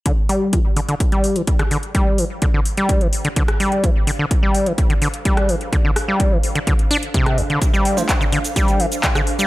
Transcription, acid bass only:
X:1
M:4/4
L:1/16
Q:1/4=127
K:Dm
V:1 name="Acid bass" clef=bass
D, z G,2 E, z D, D, z G,2 E, z D, D, z | G,2 E, z D, D, z G,2 E, z D, D, z G,2 | E, z D, D, z G,2 E, z D, D, z G,2 E, z | D, D, z G,2 E, z D, D, z D z C,2 D,, D, |
z G,2 E, z D, D, z G,2 E, z D, D, z G, |]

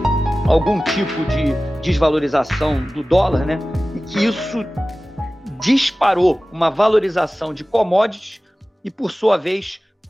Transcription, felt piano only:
X:1
M:4/4
L:1/8
Q:1/4=73
K:D#phr
V:1 name="Felt piano"
[F,B,DEG]2 [F,B,EG]4 z2 | [E,B,CDG]2 [E,B,CDB]4 z [F,A,CDA]- | [F,A,CDA]2 [F,A,CD=G^G]4 z2 |]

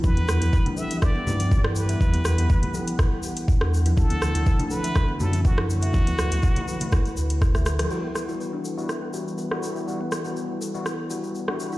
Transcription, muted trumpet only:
X:1
M:4/4
L:1/8
Q:"Swing 16ths" 1/4=122
K:Em
V:1 name="Muted trumpet"
B3 e d3 B- | B4- B z3 | A3 B2 A F F- | F6 z2 |
z8 | z8 |]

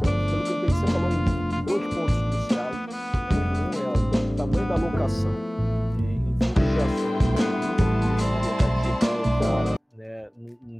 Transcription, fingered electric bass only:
X:1
M:4/4
L:1/16
Q:"Swing 16ths" 1/4=74
K:Gmix
V:1 name="Fingered electric bass" clef=bass
G,,,2 z F,,,4- F,,, z2 A,,,2 z4 | F,,,2 z A,,,4- A,,, G,,, G,,, z A,,,2 G,,, B,,,2 | C,,2 z B,,, z2 A,,,4 B,,,2 z B,,, A,,,2 |]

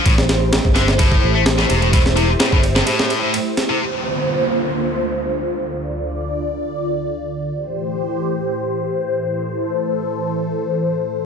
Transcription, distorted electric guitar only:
X:1
M:4/4
L:1/16
Q:1/4=128
K:Dm
V:1 name="Distorted electric guitar" clef=bass
A,, z4 z D, z A,,3 A, z A,, C, A,, | A,, z C, z A,, A,, z C, A,,3 A,, z3 C, | z16 | z16 |
z16 | z16 |]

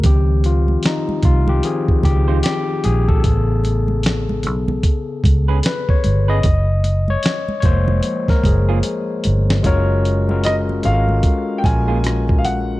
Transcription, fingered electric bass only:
X:1
M:4/4
L:1/8
Q:"Swing 16ths" 1/4=75
K:Db
V:1 name="Fingered electric bass" clef=bass
D,,2 z C,, z D,, z B,,, | =A,,,3 =B,,, z ^C,, z =G,,, | G,,,2 z F,,, z G,,, z =G,,, | G,,,3 A,,, z B,,,3 |]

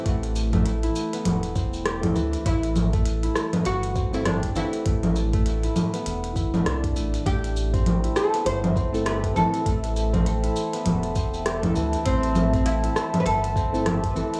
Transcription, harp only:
X:1
M:4/4
L:1/16
Q:"Swing 16ths" 1/4=100
K:Am
V:1 name="Harp"
A,3 A,2 E z B,3 C z G2 E,2 | A,3 A,2 E z B,3 C z G2 E,2 | A,3 A,2 E z B,3 E A, D z A, z | A,3 C z E z B,3 C z G2 E,2 |
A,3 C z E z B,3 C z G2 E,2 | A,3 C z E z B,3 C z G2 E,2 |]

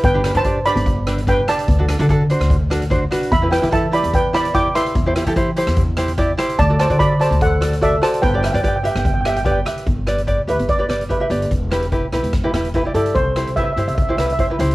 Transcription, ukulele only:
X:1
M:4/4
L:1/16
Q:"Swing 16ths" 1/4=147
K:G
V:1 name="Ukulele"
z [DGB] [DGB] [DGB] [DGd] z [DGB]2 z2 [DGB] z [DGB] z [DGB]2 | z [DFA] [DFA] [DFA] [DFA] z [DFc]2 z2 [DFA] z [DFc] z [DFB]2 | z [EGB] [EGB] [EGB] [EGA] z [EGB]2 z2 [EGd] z [EGd] z [EGB]2 | z [EGc] [EGc] [EGA] [EGc] z [EGc]2 z2 [EGc] z [EGd] z [EGc]2 |
z [FAd] [FAd] [FAd] [FAd] z [FAd]2 z2 [FAd] z [FAd] z [FAd]2 | z [GBd] [GBe] [GBd] [GBd] z [GBe]2 z2 [GBe] z [GBd] z [GBe]2 | z2 [GBd] z [GBd] z [GBe]2 z [GBd] [GBd] z [GBe] [GBe] [GBd]2 | z2 [EGB] z [EGB] z [EGB]2 z [EGB] [EGB] z [EGB] [EGd] [EGd]2 |
z2 [EGc] z [EGB] z [EGc]2 z [EGc] [EGB] z [EGc] [EGB] [EGc]2 |]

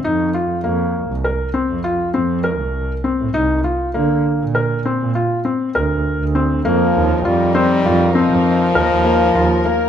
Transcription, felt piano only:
X:1
M:11/8
L:1/8
Q:1/4=100
K:Cdor
V:1 name="Felt piano"
E F B,2 B C F C B2 C | E F B,2 B C F C B2 C | B,2 F C F C2 B B, F B, |]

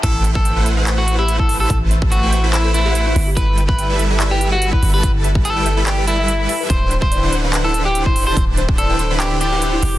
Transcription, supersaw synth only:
X:1
M:4/4
L:1/16
Q:"Swing 16ths" 1/4=144
K:Ador
V:1 name="Supersaw synth"
[A,EBcg]4- [A,EBcg] [A,EBcf]2 [A,EBcf]3 [A,EBcf]4- [A,EBcf] [A,EBca]- | [A,EBca]4- [A,EBca] [A,EBcg] z [A,EBcb]3 [A,EBca] [A,EBcf]3 z2 | [G,EABg]4- [G,EABg] [G,EABe]2 [G,EABe]3 [G,EABe]4- [G,EABe] [G,EABa]- | [G,EABa]4- [G,EABa] [G,EABg] z [G,EABb]3 [G,EABa] [G,EABe]4- [G,EABe] |
[D,DEBcg]4- [D,DEBcg] [D,DEBcf]2 [D,DEBcf]3 [D,DEBcf]4- [D,DEBcf] [D,DEBca]- | [D,DEBca]4- [D,DEBca] [D,DEBcg] z [D,DEBcb]3 [D,DEBca] [D,DEBcf]3 z2 |]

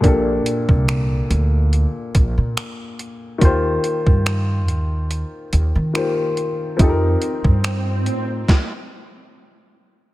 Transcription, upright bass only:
X:1
M:4/4
L:1/16
Q:"Swing 16ths" 1/4=71
K:Bb
V:1 name="Upright bass" clef=bass
B,,,2 z C,,3 D,,3 z B,,, B,, z4 | E,,2 z G,,3 E,,3 z E,, E, z4 | F,,2 z G,,3 A,,2 z8 |]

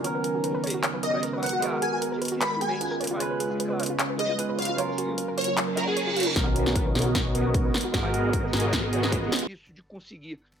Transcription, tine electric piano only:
X:1
M:4/4
L:1/8
Q:1/4=152
K:G#dor
V:1 name="Tine electric piano"
[D,B,CA]6 [G,B,FA]2 | [G,B,FA]6 [G,CEB]2 | [G,CEB]6 [G,CEB]2 | [F,CEA]6 z2 |
[D,B,CA]6 [G,B,FA]2 | [G,B,FA]6 [G,CEB]2 |]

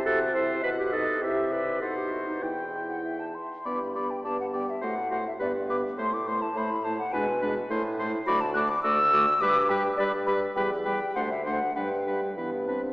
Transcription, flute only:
X:1
M:2/4
L:1/16
Q:1/4=103
K:Em
V:1 name="Flute"
e4 ^d2 z2 | e4 f4 | g2 g f e a c'2 | [K:G] b2 b g a f g e |
f2 f e d2 d'2 | c' d' c' a b2 a f | ^g2 z6 | b a f' d' e'4 |
d'2 g2 d2 b2 | g2 g2 f e f2 | g4 z4 |]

